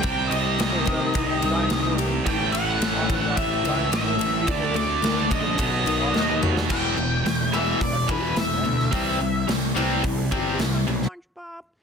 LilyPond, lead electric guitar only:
\new Staff \with { instrumentName = "Lead electric guitar" } { \time 4/4 \key b \phrygian \tempo 4 = 108 g''8 ees''2. r8 | g''8 fis''4. e''4 e''4 | d''8 d''4 dis''2 r8 | \key e \minor g''4. e''8 d''8 b'8 e''4~ |
e''4 r2. | }